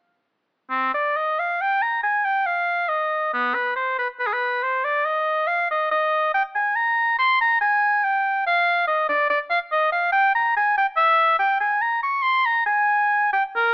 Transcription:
0.70 0.93 C4 medium
0.94 1.18 D5 medium
1.17 1.41 D#5 medium
1.39 1.63 F5 medium
1.61 1.84 G5 medium
1.82 2.03 A#5 medium
2.03 2.26 G#5 medium
2.25 2.48 G5 medium
2.46 2.90 F5 medium
2.89 3.32 D#5 medium
3.33 3.56 B3 medium
3.55 3.75 B4 medium
3.76 3.97 C5 medium
3.99 4.08 B4 medium
4.19 4.28 B4 medium
4.27 4.35 G#4 medium
4.33 4.64 B4 medium
4.63 4.86 C5 medium
4.85 5.07 D5 medium
5.05 5.49 D#5 medium
5.47 5.69 F5 medium
5.71 5.91 D#5 medium
5.91 6.32 D#5 medium
6.34 6.43 G5 medium
6.55 6.77 G#5 medium
6.75 7.18 A#5 medium
7.19 7.39 C6 medium
7.41 7.60 A#5 medium
7.61 8.06 G#5 medium
8.04 8.46 G5 medium
8.46 8.87 F5 loud
8.87 9.08 D#5 medium
9.09 9.29 D5 medium
9.30 9.39 D5 medium
9.50 9.60 F5 medium
9.72 9.92 D#5 loud
9.92 10.12 F5 medium
10.12 10.33 G5 loud
10.35 10.55 A#5 medium
10.57 10.76 G#5 loud
10.78 10.87 G5 medium
10.97 11.38 E5 loud
11.39 11.59 G5 medium
11.61 11.83 G#5 medium
11.82 12.02 A#5 medium
12.03 12.24 C#6 medium
12.22 12.47 C6 loud
12.46 12.66 A#5 medium
12.66 13.31 G#5 loud
13.33 13.43 G5 medium
13.56 13.74 A#4 loud

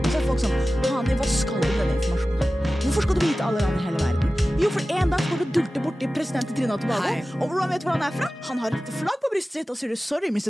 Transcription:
0.00 0.80 A#1 loud
0.00 0.40 C#3 medium
0.00 0.40 F3 medium
0.00 5.59 G#3 medium
0.00 0.41 A#3 medium
0.00 0.41 C4 medium
0.00 0.79 F4 medium
0.00 5.59 G#4 medium
0.00 2.38 A#4 medium
0.00 2.39 C5 medium
0.04 snare loud
0.04 closed hi-hat medium
0.43 1.58 C#3 medium
0.43 1.58 F3 medium
0.43 1.59 A#3 medium
0.43 1.59 C4 medium
0.43 closed hi-hat medium
0.67 closed hi-hat soft
0.82 1.58 C5 loud
0.82 closed hi-hat medium
1.06 kick medium
1.23 1.44 G#1 medium
1.23 closed hi-hat medium
1.61 2.44 A#1 medium
1.61 1.93 C#3 loud
1.61 1.93 F3 medium
1.61 1.93 A#3 medium
1.61 1.94 C4 loud
1.61 2.43 A#4 loud
1.61 snare loud
1.61 closed hi-hat medium
2.02 closed hi-hat medium
2.41 3.18 C#2 medium
2.41 3.56 C#3 medium
2.41 3.56 E3 medium
2.41 3.57 G#3 medium
2.41 3.57 D#4 medium
2.41 5.55 G#4 medium
2.41 4.74 C#5 loud
2.41 5.55 E6 loud
2.41 kick loud
2.41 closed hi-hat medium
2.65 snare medium
2.81 closed hi-hat medium
3.03 kick loud
3.20 snare loud
3.20 closed hi-hat medium
3.59 5.53 C#3 medium
3.59 5.53 E3 medium
3.59 5.54 G#3 medium
3.59 5.54 C#4 medium
3.59 kick medium
3.59 closed hi-hat medium
3.99 4.20 E2 loud
3.99 closed hi-hat medium
4.22 kick medium
4.38 4.59 G#1 medium
4.38 kick loud
4.38 closed hi-hat medium
4.62 snare soft
4.79 closed hi-hat medium
5.01 kick medium
5.18 snare loud
5.18 closed hi-hat medium
5.56 6.71 C#3 medium
5.56 6.72 F3 medium
5.56 6.72 A#3 medium
5.56 8.70 C4 medium
5.56 6.73 C4 medium
5.56 8.70 A#4 medium
5.56 9.08 D#5 medium
6.75 7.90 C#3 medium
6.75 7.91 F3 medium
6.75 7.91 A#3 medium
6.75 7.92 C4 medium
7.94 8.24 C#3 medium
7.94 8.24 F3 medium
7.94 8.25 A#3 medium
7.94 8.25 C4 medium
8.72 9.08 C#3 medium
8.72 9.08 E3 medium
8.72 9.08 G#3 medium
8.72 9.08 D#4 medium

